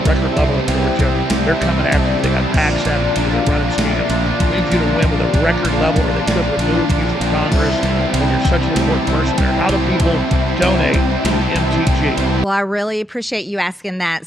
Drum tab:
CC |--------|x-------|--------|x-------|
RD |xxxxxxxx|-xxxxxxx|xxxxxxxx|-xxxxxxx|
SD |----oo--|----oo--|----o---|----oo--|
BD |oo-o--o-|o--o--o-|oo-o--o-|o--o--o-|

CC |--------|
RD |xxxxxxxx|
SD |----o---|
BD |oo-o--o-|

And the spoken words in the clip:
record level in Georgia, they're coming after you. They got PACs after you. They're running scams. We need you to win with a record level, or they could remove you from Congress when you're such an important person there. How do people donate to MTG? Well, I really appreciate you asking that.